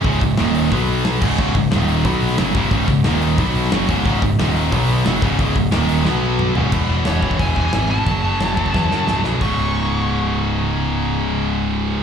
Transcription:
<<
  \new Staff \with { instrumentName = "Lead electric guitar" } { \time 4/4 \key cis \minor \tempo 4 = 180 r1 | r1 | r1 | r1 |
r1 | r4 cis''4 gis''8. gis''8. a''8~ | a''2.~ a''8 r8 | cis'''1~ |
cis'''1 | }
  \new Staff \with { instrumentName = "Distorted electric guitar" } { \clef bass \time 4/4 \key cis \minor <cis, gis, cis>8 <cis, gis,>8 <dis, ais, dis>4 <b, fis b>4. <cis, gis, cis>8 | <cis, gis, cis>8 <cis, gis,>8 <dis, ais, dis>4 <b, fis b>4 <fis, cis fis>8 <cis, gis, cis>8 | <cis, gis, cis>8 <cis, gis,>8 <dis, ais, dis>4 <b, fis b>4 <fis, cis fis>8 <cis, gis, cis>8 | <cis, gis, cis>8 <cis, gis,>8 <dis, ais, dis>4 <b, fis b>4 <fis, cis fis>8 <cis, gis, cis>8 |
<cis, gis, cis>8 <cis, gis,>8 <dis, ais, dis>4 <b, fis b>4. <cis, gis, cis>8 | <e, b, e>8 <e, b, e>8 <e, b, e>8 <e, b, e>8 <e, b, e>8 <e, b, e>8 <e, b, e>8 <e, b, e>8 | <fis, cis fis>8 <fis, cis fis>8 <fis, cis fis>8 <fis, cis fis>8 <fis, cis fis>8 <fis, cis fis>8 <fis, cis fis>8 <fis, cis fis>8 | <cis, gis, cis>1~ |
<cis, gis, cis>1 | }
  \new Staff \with { instrumentName = "Distorted electric guitar" } { \clef bass \time 4/4 \key cis \minor <cis, gis, cis>8 <cis, gis,>8 <dis, ais, dis>4 <b, fis b>4. <cis, gis, cis>8 | <cis, gis, cis>8 <cis, gis,>8 <dis, ais, dis>4 <b, fis b>4 <fis, cis fis>8 <cis, gis, cis>8 | <cis, gis, cis>8 <cis, gis,>8 <dis, ais, dis>4 <b, fis b>4 <fis, cis fis>8 <cis, gis, cis>8 | <cis, gis, cis>8 <cis, gis,>8 <dis, ais, dis>4 <b, fis b>4 <fis, cis fis>8 <cis, gis, cis>8 |
<cis, gis, cis>8 <cis, gis,>8 <dis, ais, dis>4 <b, fis b>4. <cis, gis, cis>8 | <e, b, e>8 <e, b, e>8 <e, b, e>8 <e, b, e>8 <e, b, e>8 <e, b, e>8 <e, b, e>8 <e, b, e>8 | <fis, cis fis>8 <fis, cis fis>8 <fis, cis fis>8 <fis, cis fis>8 <fis, cis fis>8 <fis, cis fis>8 <fis, cis fis>8 <fis, cis fis>8 | <cis, gis, cis>1~ |
<cis, gis, cis>1 | }
  \new Staff \with { instrumentName = "Distorted electric guitar" } { \clef bass \time 4/4 \key cis \minor <cis, gis, cis>8 <cis, gis,>8 <dis, ais, dis>4 <b, fis b>4. <cis, gis, cis>8 | <cis, gis, cis>8 <cis, gis,>8 <dis, ais, dis>4 <b, fis b>4 <fis, cis fis>8 <cis, gis, cis>8 | <cis, gis, cis>8 <cis, gis,>8 <dis, ais, dis>4 <b, fis b>4 <fis, cis fis>8 <cis, gis, cis>8 | <cis, gis, cis>8 <cis, gis,>8 <dis, ais, dis>4 <b, fis b>4 <fis, cis fis>8 <cis, gis, cis>8 |
<cis, gis, cis>8 <cis, gis,>8 <dis, ais, dis>4 <b, fis b>4. <cis, gis, cis>8 | r1 | r1 | r1 |
r1 | }
  \new Staff \with { instrumentName = "Picked electric bass" } { \clef bass \time 4/4 \key cis \minor cis,,8 cis,,8 dis,,4 b,,4. cis,,8 | cis,,8 cis,,8 dis,,4 b,,4 fis,,8 cis,,8 | cis,,8 cis,,8 dis,,4 b,,4 fis,,8 cis,,8 | cis,,8 cis,,8 dis,,4 b,,4 fis,,8 cis,,8 |
cis,,8 cis,,8 dis,,4 b,,4. cis,,8 | e,,4 e,,8 e,,8 e,,4 gis,,4 | fis,,4 fis,,4 e,8 fis,8 cis,,8 b,,8 | cis,,1~ |
cis,,1 | }
  \new DrumStaff \with { instrumentName = "Drums" } \drummode { \time 4/4 <hho bd>8 <hho bd>8 <hho sn>8 hho8 <hho bd>8 hho8 <hho sn>8 <cymc bd>8 | bd8 <hho bd>8 <hho sn>8 hho8 <hho bd>8 hho16 sn16 <hho sn>8 <hho bd>8 | <hho bd>8 <hho bd sn>8 <hho sn>8 hho8 <hho bd>8 hho16 sn16 <hho sn>8 <hho bd>8 | <hho bd>8 <hho bd>8 <hho sn>8 hho8 <hho bd>8 hho8 <hho sn>8 <hho bd>8 |
<hho bd>8 <hho bd>8 <hho sn>8 hho8 sn4 toml8 tomfh8 | <cymc bd>4 <hho sn>8 bd16 bd16 <hho bd>8 bd8 <hho sn>4 | <hho bd>4 <hho sn>8 bd16 bd16 <bd sn>8 sn8 sn8 sn8 | <hho bd>4 r4 r4 r4 |
r4 r4 r4 r4 | }
>>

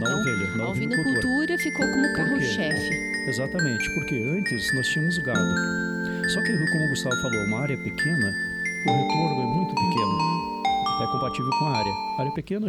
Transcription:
<<
  \new Staff \with { instrumentName = "Synth bell" } { \time 4/4 \key g \minor \tempo 4 = 136 f'''8 c''''4. a'''8 a'''4 c''''8 | g'''8 a'''4. bes'''8 c''''8 bes'''8 r8 | g'''8 d''''4. bes'''8 a'''4. | f'''8 g'''4. a'''8 bes'''8 a'''8 r8 |
f'''8 c''''4. a'''8 a'''4 c''''8 | g''8 a''4. bes''8 c'''8 bes''8 r8 | g''8 d'''4. bes''8 a''4. | }
  \new Staff \with { instrumentName = "Synth keys" } { \time 4/4 \key g \minor <f a c' a'>1 | <g bes d' a'>1~ | <g bes d' a'>1 | <f a c' a'>1~ |
<f a c' a'>1 | <g bes d' a'>1~ | <g bes d' a'>1 | }
>>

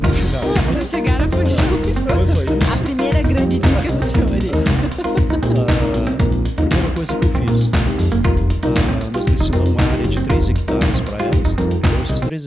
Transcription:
<<
  \new Staff \with { instrumentName = "Clean electric guitar" } { \time 4/4 \key f \minor \tempo 4 = 117 f'16 r8 ees'16 r16 c'16 r16 f'16 r16 ees'16 c'16 r16 ees'16 r8 c'16 | f'16 r8 ees'16 r16 c'16 r16 f'16 r16 ees'16 c'16 r16 ees'16 r8 c'16 | bes16 r8 ees'16 r16 c'16 r16 f'16 r16 ees'16 c'16 r16 ees'16 r8 c'16 | bes16 r8 ees'16 r16 c'16 r16 f'16 r16 c'16 bes16 r16 aes16 r8 bes16 |
f'16 r8 ees'16 r16 c'16 r16 f'16 r16 ees'16 c'16 r16 ees'16 r8 c'16 | f'16 r8 ees'16 r16 c'16 r16 f'16 r16 ees'16 c'16 r16 ees'16 r8 c'16 | }
  \new Staff \with { instrumentName = "FM electric piano" } { \time 4/4 \key f \minor << { r1 | r2. f''8 <g' ees''>16 bes'16~ | bes'16 r2. r8. | r1 |
r1 | r2. <bes' g''>8 <g' ees''>16 <ees' c''>16 | } \\ { <g ees' f' bes'>16 r8 <g ees' f' bes'>8 r8 <g ees' f' bes'>16 r8 <g ees' f' c''>16 r8 <g ees' f' bes'>16 r8 | <g ees' f' bes'>16 r8 <g ees' f' bes'>8 r8 <g ees' f' bes'>16 r8 <g ees' f' g'>16 r4 r16 | <aes c' ees' bes'>16 r8 <aes c' ees' bes'>8 r8 <aes c' ees' bes'>16 r8 <aes c' ees' g'>16 r8 <aes c' ees' bes'>16 r8 | <aes c' ees' bes'>16 r8 <aes c' ees' f'>8 r8 <aes c' ees' bes'>16 r8 <aes c' ees' bes'>16 r8 <aes c' ees' g'>16 r8 |
<g ees' f' bes'>16 r8 <g ees' f' bes'>8 r8 <g ees' f' g'>16 r8 <g ees' f' bes'>16 r8 <g ees' f' g'>16 r8 | <g ees' f' bes'>16 r8 <g ees' f' bes'>8 r8 <g ees' f' g'>16 r8 <g ees' f' bes'>16 r4 r16 | } >> }
  \new Staff \with { instrumentName = "Analog synth bass" } { \clef bass \time 4/4 \key f \minor f,,8. c,16 bes,,8 r8. f,,16 f,8 r8 ges,,8 | f,,8. c,16 bes,,8 r8. f,,16 f,8 f,16 r16 c,16 b,,16 | bes,,8. ees,16 c,8 r8. bes,,16 bes,8 r8 b,,8 | bes,,8. ees,16 c,8 r8. bes,,16 bes,8 bes,16 r16 f,16 ges,,16 |
f,,8. c,16 bes,,8 r8. f,,16 f,8 r8 ges,,8 | f,,8. c,16 bes,,8 r8. f,,16 f,8 f,16 r16 c,16 b,,16 | }
  \new DrumStaff \with { instrumentName = "Drums" } \drummode { \time 4/4 <cymc hh bd>16 hh16 hh16 hh16 <hc hh bd sn>16 hh16 hh16 hh16 <hh bd>16 hh16 hh16 hh16 <hc hh bd sn>16 hh16 hh16 hh16 | <hh bd>16 hh16 hh16 hh16 <hc hh bd sn>16 hh16 hh16 hh16 <hh bd>16 hh16 hh16 hh16 <hc hh bd sn>16 hh16 hh16 hh16 | <hh bd>16 hh16 hh16 hh16 <hc hh bd sn>16 hh16 hh16 hh16 <hh bd>16 hh16 hh16 hh16 <hc hh bd sn>16 hh16 hh16 hh16 | <hh bd>16 hh16 hh16 hh16 <hc hh bd sn>16 hh16 hh16 hh16 <hh bd>16 hh16 hh16 hh16 <hc hh bd sn>16 hh16 hho16 hh16 |
<hh bd>16 hh16 hh16 hh16 <hc hh bd sn>16 hh16 hh16 hh16 <hh bd>16 hh16 hh16 hh16 <hc hh bd sn>16 hh16 hh16 hh16 | <hh bd>16 hh16 hh16 hh16 <hc hh bd sn>16 hh16 hh16 hh16 <hh bd>16 hh16 hh16 hh16 <hc hh bd sn>16 hh16 hh16 hh16 | }
>>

